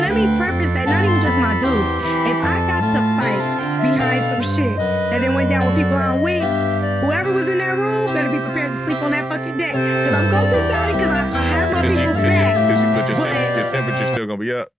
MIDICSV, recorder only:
0, 0, Header, 1, 2, 480
1, 0, Start_track
1, 0, Key_signature, 0, "major"
1, 0, Tempo, 782269
1, 60, Time_signature, 3, 2, 24, 8
1, 2941, Tempo, 811908
1, 4381, Tempo, 831025
1, 5821, Tempo, 801068
1, 8487, End_track
2, 0, Start_track
2, 0, Title_t, "Recorder"
2, 0, Program_c, 0, 74
2, 54, Note_on_c, 0, 79, 105
2, 359, Note_off_c, 0, 79, 0
2, 527, Note_on_c, 0, 81, 105
2, 640, Note_off_c, 0, 81, 0
2, 651, Note_on_c, 0, 84, 109
2, 764, Note_off_c, 0, 84, 0
2, 768, Note_on_c, 0, 83, 106
2, 1005, Note_on_c, 0, 84, 93
2, 1015, Note_off_c, 0, 83, 0
2, 1242, Note_off_c, 0, 84, 0
2, 1246, Note_on_c, 0, 83, 97
2, 1478, Note_off_c, 0, 83, 0
2, 1482, Note_on_c, 0, 81, 115
2, 1965, Note_on_c, 0, 83, 97
2, 1974, Note_off_c, 0, 81, 0
2, 2087, Note_on_c, 0, 81, 97
2, 2096, Note_off_c, 0, 83, 0
2, 2202, Note_on_c, 0, 79, 103
2, 2211, Note_off_c, 0, 81, 0
2, 2327, Note_on_c, 0, 76, 109
2, 2336, Note_off_c, 0, 79, 0
2, 2441, Note_off_c, 0, 76, 0
2, 2445, Note_on_c, 0, 77, 86
2, 2688, Note_off_c, 0, 77, 0
2, 2926, Note_on_c, 0, 75, 98
2, 3167, Note_on_c, 0, 72, 87
2, 3176, Note_off_c, 0, 75, 0
2, 3291, Note_on_c, 0, 75, 83
2, 3300, Note_off_c, 0, 72, 0
2, 3409, Note_on_c, 0, 74, 76
2, 3418, Note_off_c, 0, 75, 0
2, 3641, Note_off_c, 0, 74, 0
2, 3645, Note_on_c, 0, 76, 74
2, 3671, Note_on_c, 0, 75, 80
2, 3677, Note_off_c, 0, 76, 0
2, 3892, Note_on_c, 0, 76, 87
2, 3901, Note_off_c, 0, 75, 0
2, 4133, Note_off_c, 0, 76, 0
2, 4137, Note_on_c, 0, 74, 80
2, 4386, Note_on_c, 0, 72, 78
2, 4394, Note_off_c, 0, 74, 0
2, 5346, Note_off_c, 0, 72, 0
2, 5821, Note_on_c, 0, 73, 109
2, 5847, Note_on_c, 0, 72, 119
2, 5853, Note_off_c, 0, 73, 0
2, 6184, Note_on_c, 0, 74, 108
2, 6193, Note_off_c, 0, 72, 0
2, 6431, Note_on_c, 0, 77, 111
2, 6440, Note_off_c, 0, 74, 0
2, 6543, Note_on_c, 0, 76, 110
2, 6552, Note_off_c, 0, 77, 0
2, 6665, Note_off_c, 0, 76, 0
2, 6671, Note_on_c, 0, 77, 114
2, 6707, Note_off_c, 0, 77, 0
2, 6782, Note_on_c, 0, 79, 102
2, 6905, Note_on_c, 0, 77, 89
2, 6914, Note_off_c, 0, 79, 0
2, 6926, Note_on_c, 0, 76, 97
2, 6932, Note_off_c, 0, 77, 0
2, 7028, Note_off_c, 0, 76, 0
2, 7035, Note_on_c, 0, 77, 106
2, 7071, Note_off_c, 0, 77, 0
2, 7154, Note_on_c, 0, 74, 105
2, 7268, Note_off_c, 0, 74, 0
2, 7271, Note_on_c, 0, 77, 107
2, 7297, Note_on_c, 0, 76, 116
2, 7303, Note_off_c, 0, 77, 0
2, 7813, Note_off_c, 0, 76, 0
2, 7984, Note_on_c, 0, 74, 111
2, 8212, Note_off_c, 0, 74, 0
2, 8215, Note_on_c, 0, 72, 112
2, 8487, Note_off_c, 0, 72, 0
2, 8487, End_track
0, 0, End_of_file